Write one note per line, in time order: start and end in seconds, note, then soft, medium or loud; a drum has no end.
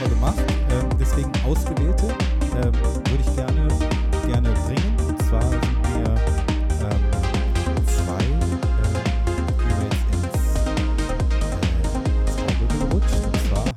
0.00 3.44 C3 medium
0.00 6.87 D#3 medium
0.05 10.30 G3 medium
0.05 0.12 C4 medium
0.05 3.45 D4 medium
0.05 0.28 D4 medium
0.05 0.28 D#4 medium
0.05 0.28 G4 medium
0.05 6.87 G4 medium
0.05 0.28 D5 loud
0.05 kick loud
0.05 closed hi-hat medium
0.05 crash medium
0.27 0.42 C2 loud
0.27 0.34 D5 medium
0.27 kick medium
0.27 open hi-hat loud
0.38 0.40 C4 medium
0.38 0.60 D4 medium
0.38 0.60 D#4 medium
0.38 0.60 G4 medium
0.38 0.60 D5 medium
0.38 closed hi-hat medium
0.48 0.51 D5 medium
0.48 kick loud
0.48 snare loud
0.48 closed hi-hat medium
0.70 0.77 C2 medium
0.70 0.74 D4 medium
0.70 0.92 D4 medium
0.70 0.92 D#4 medium
0.70 0.92 G4 medium
0.70 0.92 D5 loud
0.70 open hi-hat loud
0.81 0.95 A#1 medium
0.81 0.85 C4 loud
0.81 closed hi-hat medium
0.91 0.98 C4 medium
0.91 kick loud
0.91 closed hi-hat medium
1.02 1.25 C4 medium
1.02 1.25 D#4 medium
1.02 1.25 G4 medium
1.02 1.25 C5 medium
1.13 1.27 C2 loud
1.13 1.20 D5 medium
1.13 open hi-hat loud
1.23 1.26 C4 medium
1.23 closed hi-hat medium
1.34 1.37 D5 medium
1.34 kick loud
1.34 snare loud
1.34 closed hi-hat medium
1.55 1.70 C2 loud
1.55 1.60 D4 medium
1.55 open hi-hat loud
1.66 1.71 C4 loud
1.66 closed hi-hat medium
1.77 1.84 C4 medium
1.77 2.00 C4 medium
1.77 2.00 D#4 medium
1.77 2.00 G4 medium
1.77 2.00 C5 loud
1.77 kick loud
1.77 closed hi-hat medium
1.98 2.13 C2 loud
1.98 2.05 D5 medium
1.98 open hi-hat loud
2.09 2.12 C4 medium
2.09 2.32 C4 medium
2.09 2.32 D#4 medium
2.09 2.32 G4 medium
2.09 2.32 C5 loud
2.09 closed hi-hat medium
2.20 2.23 D5 medium
2.20 kick loud
2.20 snare loud
2.20 closed hi-hat medium
2.41 2.49 C2 medium
2.41 2.64 C4 medium
2.41 2.46 D4 medium
2.41 2.64 D#4 medium
2.41 2.64 G4 medium
2.41 2.64 C5 loud
2.41 open hi-hat loud
2.52 2.67 A#1 medium
2.52 2.57 C4 loud
2.52 closed hi-hat medium
2.63 2.70 C4 medium
2.63 kick loud
2.63 closed hi-hat medium
2.73 2.96 A#3 medium
2.73 2.96 D#4 medium
2.73 2.96 G4 medium
2.73 2.96 A#4 loud
2.84 2.99 C2 loud
2.84 2.91 D5 medium
2.84 open hi-hat loud
2.95 2.98 C4 medium
2.95 closed hi-hat medium
3.05 3.08 D5 medium
3.05 kick loud
3.05 snare loud
3.05 closed hi-hat medium
3.27 3.42 C2 loud
3.27 3.32 D4 medium
3.27 open hi-hat loud
3.38 3.42 C4 loud
3.38 closed hi-hat medium
3.48 6.88 A#2 medium
3.48 3.71 D#4 medium
3.48 6.88 D#4 medium
3.48 3.55 D#4 medium
3.48 3.71 G4 medium
3.48 3.71 A#4 medium
3.48 3.71 D#5 loud
3.48 kick loud
3.48 closed hi-hat medium
3.70 3.85 D#2 loud
3.70 3.77 A#5 medium
3.70 kick medium
3.70 open hi-hat loud
3.81 4.03 D#4 medium
3.81 3.83 D#4 medium
3.81 4.03 G4 medium
3.81 4.03 A#4 medium
3.81 4.03 D#5 medium
3.81 closed hi-hat medium
3.91 3.94 A#5 medium
3.91 kick loud
3.91 snare loud
3.91 closed hi-hat medium
4.13 4.20 D#2 medium
4.13 4.35 D#4 medium
4.13 4.17 G4 medium
4.13 4.35 G4 medium
4.13 4.35 A#4 medium
4.13 4.35 D#5 loud
4.13 open hi-hat loud
4.23 4.38 A#1 medium
4.23 4.28 D#4 loud
4.23 closed hi-hat medium
4.34 4.41 D#4 medium
4.34 kick loud
4.34 closed hi-hat medium
4.45 4.68 D4 medium
4.45 4.68 G4 medium
4.45 4.68 A#4 medium
4.45 4.68 D5 medium
4.55 4.70 D#2 loud
4.55 4.62 A#5 medium
4.55 open hi-hat loud
4.66 4.69 D#4 medium
4.66 closed hi-hat medium
4.77 4.80 A#5 medium
4.77 kick loud
4.77 snare loud
4.77 closed hi-hat medium
4.98 5.13 D#2 loud
4.98 5.03 G4 medium
4.98 open hi-hat loud
5.09 5.14 D#4 loud
5.09 closed hi-hat medium
5.20 5.27 D#4 medium
5.20 5.43 D#4 medium
5.20 5.43 G4 medium
5.20 5.43 A#4 medium
5.20 5.42 D#5 loud
5.20 kick loud
5.20 closed hi-hat medium
5.41 5.56 D#2 loud
5.41 5.48 A#5 medium
5.41 kick medium
5.41 open hi-hat loud
5.52 5.75 D#4 medium
5.52 5.55 D#4 medium
5.52 5.75 G4 medium
5.52 5.75 A#4 medium
5.52 5.75 D#5 medium
5.52 closed hi-hat medium
5.63 5.65 A#5 medium
5.63 kick loud
5.63 snare loud
5.63 closed hi-hat medium
5.84 5.91 D#2 medium
5.84 6.07 F4 medium
5.84 6.07 G4 medium
5.84 5.89 G4 medium
5.84 6.07 A#4 medium
5.84 6.07 F5 loud
5.84 open hi-hat loud
5.95 6.10 A#1 medium
5.95 5.99 D#4 loud
5.95 closed hi-hat medium
6.06 6.12 D#4 medium
6.06 kick loud
6.06 closed hi-hat medium
6.16 6.39 G4 medium
6.16 6.39 A#4 medium
6.16 6.39 D#5 medium
6.16 6.39 G5 medium
6.27 6.42 D#2 loud
6.27 6.32 A#5 medium
6.27 kick medium
6.27 open hi-hat loud
6.38 6.45 G4 medium
6.38 snare soft
6.38 closed hi-hat medium
6.48 6.51 D#4 loud
6.48 kick loud
6.48 snare loud
6.48 closed hi-hat medium
6.70 6.85 D#2 medium
6.70 6.77 G5 medium
6.70 open hi-hat loud
6.81 6.85 G4 medium
6.81 closed hi-hat medium
6.91 10.31 C3 medium
6.91 10.31 F3 medium
6.91 10.31 G#3 medium
6.91 6.98 C4 medium
6.91 10.31 F4 medium
6.91 7.14 G4 medium
6.91 7.14 G#4 medium
6.91 7.14 C5 medium
6.91 7.14 G5 loud
6.91 kick loud
6.91 closed hi-hat medium
6.91 ride medium
7.13 7.27 F2 loud
7.13 7.20 F5 medium
7.13 kick medium
7.13 open hi-hat loud
7.13 ride medium
7.23 7.26 C4 medium
7.23 7.46 G4 medium
7.23 7.46 G#4 medium
7.23 7.46 C5 medium
7.23 7.46 G5 loud
7.23 closed hi-hat medium
7.34 7.37 F5 medium
7.34 kick loud
7.34 snare loud
7.34 closed hi-hat medium
7.34 ride medium
7.55 7.63 F2 medium
7.55 7.60 F4 medium
7.55 7.78 G4 medium
7.55 7.78 G#4 medium
7.55 7.78 C5 medium
7.55 7.78 G5 loud
7.55 open hi-hat loud
7.55 ride medium
7.66 7.81 D#2 medium
7.66 7.71 C4 loud
7.66 closed hi-hat medium
7.77 7.84 C4 medium
7.77 kick loud
7.77 closed hi-hat medium
7.77 ride medium
7.88 8.10 F4 medium
7.88 8.10 G#4 medium
7.88 8.10 C5 medium
7.88 8.10 F5 medium
7.98 8.13 F2 loud
7.98 8.05 F5 medium
7.98 open hi-hat loud
7.98 ride medium
8.09 8.12 C4 medium
8.09 closed hi-hat medium
8.20 8.23 F5 medium
8.20 kick loud
8.20 snare loud
8.20 closed hi-hat medium
8.20 ride medium
8.41 8.56 F2 loud
8.41 8.46 F4 medium
8.41 open hi-hat loud
8.41 ride medium
8.52 8.57 C4 loud
8.52 closed hi-hat medium
8.63 8.70 C4 medium
8.63 8.85 F4 medium
8.63 8.85 G#4 medium
8.63 8.85 C5 medium
8.63 8.85 F5 loud
8.63 kick loud
8.63 closed hi-hat medium
8.63 ride medium
8.84 8.99 F2 loud
8.84 8.91 F5 medium
8.84 open hi-hat loud
8.84 ride medium
8.95 8.98 C4 medium
8.95 9.17 F4 medium
8.95 9.17 G#4 medium
8.95 9.17 C5 medium
8.95 9.17 F5 loud
8.95 closed hi-hat medium
9.06 9.08 F5 medium
9.06 kick loud
9.06 snare loud
9.06 closed hi-hat medium
9.06 ride medium
9.27 9.34 F2 medium
9.27 9.50 F4 medium
9.27 9.32 F4 medium
9.27 9.50 G#4 medium
9.27 9.50 C5 medium
9.27 9.50 F5 loud
9.27 open hi-hat loud
9.27 ride medium
9.38 9.52 D#2 loud
9.38 9.42 C4 loud
9.38 closed hi-hat medium
9.48 9.55 C4 medium
9.48 kick loud
9.48 closed hi-hat medium
9.48 ride medium
9.59 9.82 D#4 medium
9.59 9.82 G#4 medium
9.59 9.82 C5 medium
9.59 9.82 D#5 loud
9.70 9.85 F2 loud
9.70 9.77 F5 medium
9.70 open hi-hat loud
9.70 ride medium
9.81 9.83 C4 medium
9.81 closed hi-hat medium
9.91 9.94 F5 medium
9.91 kick loud
9.91 snare loud
9.91 closed hi-hat medium
9.91 ride medium
10.12 10.27 F2 loud
10.12 10.17 F4 medium
10.12 open hi-hat loud
10.12 ride medium
10.23 10.28 C4 loud
10.23 closed hi-hat medium
10.34 13.71 C3 medium
10.34 13.71 D#3 medium
10.34 13.71 G#3 medium
10.34 13.71 A#3 medium
10.34 10.41 C4 medium
10.34 10.57 D#4 medium
10.34 13.71 D#4 medium
10.34 10.57 A#4 medium
10.34 10.57 C5 medium
10.34 10.57 D#5 loud
10.34 kick loud
10.34 closed hi-hat medium
10.34 ride medium
10.56 10.70 G#1 loud
10.56 10.62 D#5 medium
10.56 kick medium
10.56 open hi-hat loud
10.56 ride medium
10.66 10.69 C4 medium
10.66 10.89 D#4 medium
10.66 10.89 A#4 medium
10.66 10.89 C5 medium
10.66 10.89 D#5 medium
10.66 closed hi-hat medium
10.77 10.80 D#5 medium
10.77 kick loud
10.77 snare loud
10.77 closed hi-hat medium
10.77 ride medium
10.98 11.06 G#1 medium
10.98 11.21 D#4 medium
10.98 11.03 D#4 medium
10.98 11.21 A#4 medium
10.98 11.21 C5 medium
10.98 11.21 D#5 loud
10.98 open hi-hat loud
10.98 ride medium
11.09 11.24 D#1 medium
11.09 11.14 C4 loud
11.09 closed hi-hat medium
11.20 11.27 C4 medium
11.20 kick loud
11.20 closed hi-hat medium
11.20 ride medium
11.30 11.53 D#4 medium
11.30 11.53 A#4 medium
11.30 11.53 C5 medium
11.30 11.53 D#5 loud
11.41 11.56 G#1 loud
11.41 11.48 D#5 medium
11.41 open hi-hat loud
11.41 ride medium
11.52 11.55 C4 medium
11.52 closed hi-hat medium
11.63 11.65 D#5 medium
11.63 kick loud
11.63 snare loud
11.63 closed hi-hat medium
11.63 ride medium
11.84 11.99 G#1 loud
11.84 11.89 D#4 medium
11.84 open hi-hat loud
11.84 ride medium
11.95 11.99 C4 loud
11.95 closed hi-hat medium
12.05 12.28 C4 medium
12.05 12.12 C4 medium
12.05 12.28 D#4 medium
12.05 12.28 G#4 medium
12.05 12.28 C5 loud
12.05 kick loud
12.05 closed hi-hat medium
12.05 ride medium
12.27 12.42 G#1 loud
12.27 12.34 D#5 medium
12.27 open hi-hat loud
12.27 ride medium
12.38 12.60 C4 medium
12.38 12.41 C4 medium
12.38 12.60 D#4 medium
12.38 12.60 G#4 medium
12.38 12.60 C5 medium
12.38 closed hi-hat medium
12.48 12.51 D#5 medium
12.48 kick loud
12.48 snare loud
12.48 closed hi-hat medium
12.48 ride medium
12.70 12.77 G#1 medium
12.70 12.92 A#3 medium
12.70 12.92 C4 medium
12.70 12.92 D#4 medium
12.70 12.75 D#4 medium
12.70 12.92 A#4 loud
12.70 open hi-hat loud
12.70 ride medium
12.80 12.95 D#1 medium
12.80 12.85 C4 loud
12.80 closed hi-hat medium
12.91 12.98 C4 medium
12.91 kick loud
12.91 closed hi-hat medium
12.91 ride medium
13.02 13.25 G#3 medium
13.02 13.25 C4 medium
13.02 13.25 D#4 medium
13.02 13.25 G#4 loud
13.13 13.27 G#1 loud
13.13 13.20 D#5 medium
13.13 kick medium
13.13 open hi-hat loud
13.13 ride medium
13.23 13.26 C4 medium
13.23 closed hi-hat medium
13.34 13.37 D#5 medium
13.34 kick loud
13.34 snare loud
13.34 closed hi-hat medium
13.34 ride medium
13.45 snare medium
13.55 13.70 G#1 medium
13.55 13.60 D#4 medium
13.55 open hi-hat loud
13.55 ride medium
13.66 13.71 C4 loud
13.66 snare loud
13.66 closed hi-hat medium